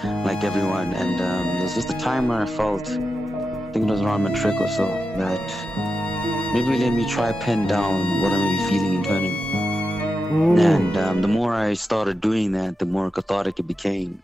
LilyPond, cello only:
\new Staff \with { instrumentName = "Cello" } { \clef bass \time 4/4 \key gis \minor \tempo 4 = 63 dis1 | cis4 e4 dis4 cis8 e8 | dis8 des8 des4 dis4 dis4 | }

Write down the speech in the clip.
like everyone. And um, there was just a time where I felt, I think it was around matric or so, that maybe let me try pen down what I may be feeling internally. And um, the more I started doing that, the more cathartic it became.